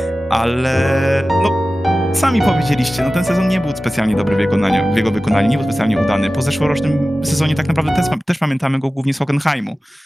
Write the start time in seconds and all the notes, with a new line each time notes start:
Already playing: E2 E3 B3 G4 B4 C#5 E5
0.73 F#2 E3 A#3 G4
0.85 C#5
1.30 F#2 E3 A#3 G4 A#5
1.85 F#2 E3 A#3 G4 G5
2.40 B1 D3 B3 B4 F#5
2.98 E5
3.27 D5
4.12 G1 D3 B3 B4
4.27 B4
4.70 G1 D3 B3 B4 G5
5.31 G#1 C#3 C#4 B4 F5
5.96 F#1 C#3 C#4 B4 D5
6.60 F#1 C#3 C#4 B4 C#5
7.27 F#1 C#3 C#4 A#4
7.88 B1 F#5
8.02 F#4